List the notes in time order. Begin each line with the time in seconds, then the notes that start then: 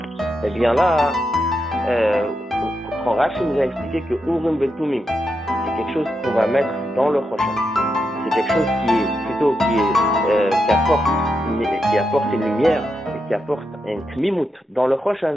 Already playing: F#3 B3 F#4
0.19 D#2 D#5
0.59 A3 B3 F#4
0.77 B5
0.98 A3 B3 F#4 A5
1.14 B5
1.34 E2 B5
1.52 A5
1.71 G3 B3 E4 G5
2.13 G3 B3 E4 E5
2.51 A1 G5
2.91 A3 C4 E4 D5
3.12 E5
3.35 B1 F#3 B3 B4 D#5
3.54 D#5
3.76 E2 E5
4.22 G3 B3 B4
4.66 G3 B3 B4
5.07 E2 E5 G5
5.27 F#5 A5
5.47 G3 B3 E4 G5 B5
5.66 E5 G5
5.87 G3 B3 E4
6.06 C5 E5
6.24 G2 G4 B4
6.41 B4 D5
6.61 G3 B3 E4 B4 E5
7.02 G3 B3 E4
7.39 A2 A5 C6
7.57 B5 D6
7.76 G3 C4 E4 C6 E6
7.95 A5 C6
8.15 G3 C4 E4
8.31 F#5 A5
8.49 C2 C5 E5
8.67 E5 G5
8.88 A3 C4 E4 E5 A5
9.24 A3 C4 E4
9.60 C#2 E5 A#5
9.77 G#5 B5
9.95 G#3 A#3 E4 A#5 C#6
10.14 E5 A#5
10.35 G#3 A#3 E4
10.51 E5 G#5
10.69 D#2 G5 A#5
10.85 G#5 B5
11.05 G3 C#4 D#4 A#5 C#6
11.25 G5 A#5
11.47 G3 C#4 D#4
11.64 D#5 G5
11.83 G#2 D#5 G#5
12.23 G#3 B3 D#4
12.42 B4 D#5
12.65 C#2 G#3 B3 C#4 C#5 F#5
12.84 C#5 E5
13.06 D#3 A#3 A#4 D#5
13.53 A#2
13.96 D#2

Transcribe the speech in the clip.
Eh bien là, euh, quand Rachid nous a expliqué que Urim Vetumim, c'est quelque chose qu'on va mettre dans le Choshen. C'est quelque chose qui est plutôt qui est euh, qui apporte une, qui apporte une lumière et qui apporte un tmimut dans le prochain.